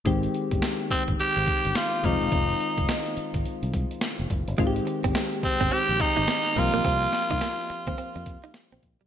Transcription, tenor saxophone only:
X:1
M:4/4
L:1/8
Q:"Swing 16ths" 1/4=106
K:Ab
V:1 name="Tenor saxophone"
z3 C G2 F E- | E3 z4 z | z3 C G E2 F- | F6 z2 |]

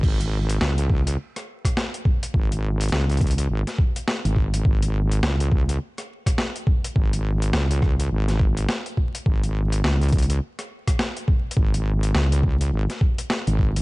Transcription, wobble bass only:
X:1
M:4/4
L:1/16
Q:"Swing 16ths" 1/4=104
K:F#
V:1 name="Wobble bass" clef=bass
G,,,4 C,,4 z8 | G,,,4 C,,4 G,,, z4 G,,,3 | G,,,4 C,,4 z8 | G,,,4 C,,4 G,,,4 z4 |
G,,,4 C,,4 z8 | G,,,4 C,,4 G,,, z4 G,,,3 |]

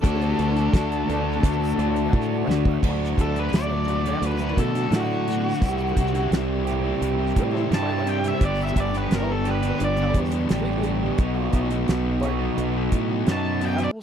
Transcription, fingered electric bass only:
X:1
M:4/4
L:1/8
Q:1/4=86
K:Dlyd
V:1 name="Fingered electric bass" clef=bass
D,, D,, D,, D,, D,, D,, A,, D,, | D,, D,, D,,2 D,, B,, A,,2 | =C,, C,, C,,2 C,, A,, =G,,2 | =G,,, G,,, G,,,2 G,,, E,, A,,,2 |
B,,, B,,, B,,,2 B,,, A,, F,,2 |]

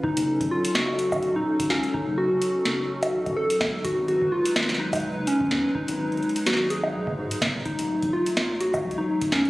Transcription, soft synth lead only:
X:1
M:4/4
L:1/16
Q:"Swing 16ths" 1/4=126
K:F#m
V:1 name="Soft synth lead"
^D4 ^E2 F4- F D3 C2 | ^D2 F8- F2 A4 | F2 F2 ^E4 ^D4 C4 | ^D6 F2 G6 z2 |
^D4 ^E4 F3 D3 C2 |]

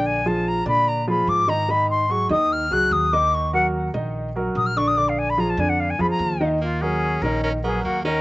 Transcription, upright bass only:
X:1
M:4/4
L:1/8
Q:1/4=146
K:Ebm
V:1 name="Upright bass" clef=bass
B,,,3 B,,3 A,,2- | A,,3 E,,2 D,, E,,2- | E,,3 B,,,3 B,,,2- | B,,,3 F,,2 F,, E,,2- |
E,,3 B,,,3 E,,2 |]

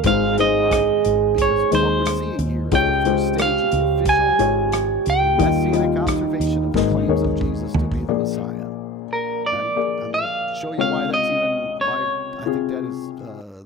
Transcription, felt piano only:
X:1
M:4/4
L:1/8
Q:1/4=90
K:Ab
V:1 name="Felt piano"
[A,Ec] [A,Ec]3 z [A,Ec]2 z | [A,Fd] [A,Fc]3 z [A,Fd]2 z | [G,Fe] [G,Fe]3 [B,Ae] [B,Ad]2 z | [B,A=d]3 z2 [B,Ad]2 z |
[C,Fd]3 z2 [C,FA]2 z |]
V:2 name="Felt piano" clef=bass
[A,,,A,,]8 | [D,,D,]8 | [E,,E,]4 [A,,,A,,]4 | [B,,,B,,]8 |
[D,,D,]8 |]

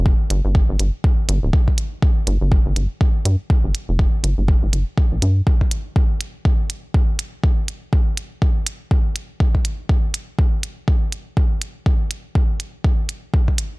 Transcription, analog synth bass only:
X:1
M:4/4
L:1/16
Q:"Swing 16ths" 1/4=122
K:Gm
V:1 name="Analog synth bass" clef=bass
z2 G,,, G,,, z G,,, G,,, z3 G,,, D,,, z4 | z2 G,,, G,,, z G,,, G,,, z3 G,, z2 G,,, z F,,, | z2 G,,, G,,, z G,,, G,,, z2 B,,, G,, z4 z | z16 |
z16 | z16 | z16 |]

